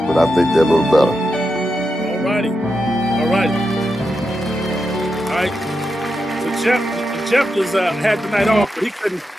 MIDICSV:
0, 0, Header, 1, 5, 480
1, 0, Start_track
1, 0, Key_signature, -2, "minor"
1, 0, Tempo, 840336
1, 46, Time_signature, 6, 3, 24, 8
1, 1006, Tempo, 887574
1, 1966, Tempo, 924499
1, 2446, Tempo, 985222
1, 3886, Tempo, 944882
1, 4511, End_track
2, 0, Start_track
2, 0, Title_t, "Violin"
2, 0, Program_c, 0, 40
2, 41, Note_on_c, 0, 81, 65
2, 758, Note_on_c, 0, 78, 51
2, 766, Note_off_c, 0, 81, 0
2, 1237, Note_off_c, 0, 78, 0
2, 1482, Note_on_c, 0, 79, 56
2, 1965, Note_on_c, 0, 74, 47
2, 1972, Note_off_c, 0, 79, 0
2, 2198, Note_off_c, 0, 74, 0
2, 2201, Note_on_c, 0, 72, 47
2, 2678, Note_on_c, 0, 69, 37
2, 2685, Note_off_c, 0, 72, 0
2, 2913, Note_off_c, 0, 69, 0
2, 2916, Note_on_c, 0, 67, 38
2, 3631, Note_off_c, 0, 67, 0
2, 4376, Note_on_c, 0, 70, 37
2, 4511, Note_off_c, 0, 70, 0
2, 4511, End_track
3, 0, Start_track
3, 0, Title_t, "Violin"
3, 0, Program_c, 1, 40
3, 4375, Note_on_c, 1, 65, 43
3, 4511, Note_off_c, 1, 65, 0
3, 4511, End_track
4, 0, Start_track
4, 0, Title_t, "Grand piano"
4, 0, Program_c, 2, 0
4, 0, Control_c, 2, 64, 127
4, 0, Note_on_c, 2, 43, 34
4, 0, Note_on_c, 2, 58, 33
4, 0, Note_on_c, 2, 63, 31
4, 0, Note_on_c, 2, 67, 34
4, 0, Note_on_c, 2, 70, 34
4, 0, Note_on_c, 2, 75, 38
4, 46, Note_on_c, 2, 36, 41
4, 56, Control_c, 2, 64, 0
4, 58, Note_off_c, 2, 75, 0
4, 59, Note_off_c, 2, 63, 0
4, 62, Note_off_c, 2, 43, 0
4, 62, Note_off_c, 2, 58, 0
4, 62, Note_off_c, 2, 67, 0
4, 62, Note_off_c, 2, 70, 0
4, 132, Control_c, 2, 64, 127
4, 163, Note_on_c, 2, 48, 29
4, 281, Note_on_c, 2, 57, 34
4, 353, Note_off_c, 2, 48, 0
4, 393, Note_on_c, 2, 62, 37
4, 471, Note_off_c, 2, 57, 0
4, 517, Note_on_c, 2, 66, 30
4, 589, Note_off_c, 2, 62, 0
4, 635, Note_on_c, 2, 69, 32
4, 712, Note_off_c, 2, 66, 0
4, 765, Note_on_c, 2, 74, 39
4, 832, Note_off_c, 2, 69, 0
4, 887, Note_on_c, 2, 66, 31
4, 959, Note_off_c, 2, 74, 0
4, 1009, Note_on_c, 2, 62, 28
4, 1077, Note_off_c, 2, 66, 0
4, 1125, Note_on_c, 2, 57, 31
4, 1194, Note_off_c, 2, 62, 0
4, 1240, Note_on_c, 2, 48, 27
4, 1312, Note_off_c, 2, 57, 0
4, 1365, Note_on_c, 2, 57, 31
4, 1431, Note_off_c, 2, 48, 0
4, 1457, Note_off_c, 2, 36, 0
4, 1478, Note_on_c, 2, 34, 37
4, 1483, Note_off_c, 2, 57, 0
4, 1490, Control_c, 2, 64, 0
4, 1569, Control_c, 2, 64, 127
4, 1605, Note_on_c, 2, 46, 28
4, 1728, Note_on_c, 2, 58, 29
4, 1798, Note_off_c, 2, 46, 0
4, 1848, Note_on_c, 2, 62, 31
4, 1920, Note_off_c, 2, 58, 0
4, 1968, Note_on_c, 2, 67, 32
4, 2038, Note_off_c, 2, 62, 0
4, 2085, Note_on_c, 2, 70, 26
4, 2155, Note_off_c, 2, 67, 0
4, 2181, Note_off_c, 2, 34, 0
4, 2203, Note_off_c, 2, 70, 0
4, 2204, Note_on_c, 2, 38, 35
4, 2213, Control_c, 2, 64, 0
4, 2313, Control_c, 2, 64, 127
4, 2322, Note_on_c, 2, 45, 24
4, 2446, Note_on_c, 2, 57, 25
4, 2516, Note_off_c, 2, 45, 0
4, 2563, Note_on_c, 2, 62, 26
4, 2634, Note_off_c, 2, 57, 0
4, 2681, Note_on_c, 2, 66, 23
4, 2752, Note_off_c, 2, 62, 0
4, 2792, Note_on_c, 2, 69, 25
4, 2870, Note_off_c, 2, 66, 0
4, 2900, Note_off_c, 2, 38, 0
4, 2911, Note_on_c, 2, 43, 31
4, 2915, Note_off_c, 2, 69, 0
4, 2927, Control_c, 2, 64, 0
4, 3027, Note_on_c, 2, 50, 23
4, 3028, Control_c, 2, 64, 127
4, 3145, Note_on_c, 2, 58, 24
4, 3226, Note_off_c, 2, 50, 0
4, 3275, Note_on_c, 2, 62, 24
4, 3347, Note_off_c, 2, 58, 0
4, 3398, Note_on_c, 2, 67, 23
4, 3474, Note_off_c, 2, 62, 0
4, 3523, Note_on_c, 2, 70, 26
4, 3596, Note_off_c, 2, 67, 0
4, 3644, Note_on_c, 2, 74, 28
4, 3718, Note_off_c, 2, 70, 0
4, 3769, Note_on_c, 2, 67, 23
4, 3837, Note_off_c, 2, 74, 0
4, 3888, Note_on_c, 2, 62, 23
4, 3963, Note_off_c, 2, 67, 0
4, 4010, Note_on_c, 2, 58, 19
4, 4088, Note_off_c, 2, 62, 0
4, 4132, Note_on_c, 2, 50, 23
4, 4212, Note_off_c, 2, 58, 0
4, 4262, Note_on_c, 2, 58, 22
4, 4328, Note_off_c, 2, 50, 0
4, 4352, Note_off_c, 2, 43, 0
4, 4376, Note_on_c, 2, 39, 36
4, 4377, Note_off_c, 2, 58, 0
4, 4386, Control_c, 2, 64, 0
4, 4457, Control_c, 2, 64, 127
4, 4511, Note_off_c, 2, 39, 0
4, 4511, End_track
5, 0, Start_track
5, 0, Title_t, "Cello"
5, 0, Program_c, 3, 42
5, 41, Note_on_c, 3, 54, 41
5, 1455, Note_off_c, 3, 54, 0
5, 1479, Note_on_c, 3, 55, 41
5, 2203, Note_on_c, 3, 54, 36
5, 2211, Note_off_c, 3, 55, 0
5, 2922, Note_on_c, 3, 58, 31
5, 2929, Note_off_c, 3, 54, 0
5, 4275, Note_off_c, 3, 58, 0
5, 4374, Note_on_c, 3, 56, 60
5, 4511, Note_off_c, 3, 56, 0
5, 4511, End_track
0, 0, End_of_file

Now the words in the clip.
But I think they're a little better. All righty. All righty. All right. So Jeff Jeff was uh, had the night off, but he couldn't